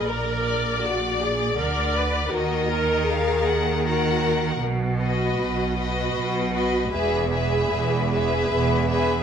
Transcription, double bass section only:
\new Staff \with { instrumentName = "Double bass section" } { \clef bass \time 3/4 \key ees \minor \tempo 4 = 78 bes,,2 d,4 | ees,2. | \key e \lydian b,,4 b,,4 b,,4 | e,,4 e,,4 e,,4 | }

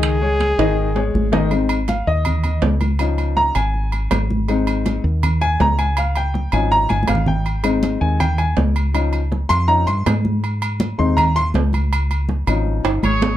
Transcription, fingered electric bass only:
\new Staff \with { instrumentName = "Fingered electric bass" } { \clef bass \time 4/4 \key aes \major \tempo 4 = 162 des,4. aes,,4. aes,,4~ | aes,,4. ees,4. des,4~ | des,4. aes,,4. aes,,4~ | aes,,4. ees,4. des,4~ |
des,4. aes,,4 g,,8 aes,,4~ | aes,,4. ees,4. des,4~ | des,4. f,4 g,8 aes,4~ | aes,4. ees,4. des,4~ |
des,4. aes,,4 g,,8 aes,,4 | }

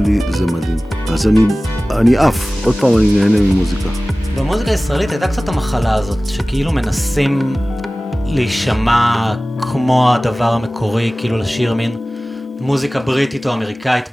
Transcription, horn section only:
\new Staff \with { instrumentName = "Horn section" } { \time 4/4 \key b \minor \tempo 4 = 104 r4. <d' fis' b'>16 r8 <d' fis' b'>16 r16 <d' fis' b'>8 r8. | r1 | r1 | r1 |
r1 | r1 | }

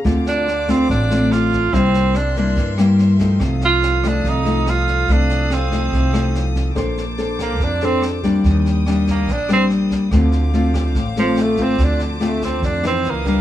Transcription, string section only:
\new Staff \with { instrumentName = "String section" } { \time 4/4 \key d \phrygian \tempo 4 = 143 << { d'''1 | c'''1 | ees'''1~ | ees'''1 |
d'''1 | ees'''1 | d'''1~ | d'''2. ees'''4 | } \\ { <c'' f''>1 | <bes' e''>1 | <a' f''>1~ | <a' f''>1 |
<c'' a''>1 | <d' g''>1 | <c'' f''>1 | <c'' a''>2. <ces'' fes''>4 | } >> }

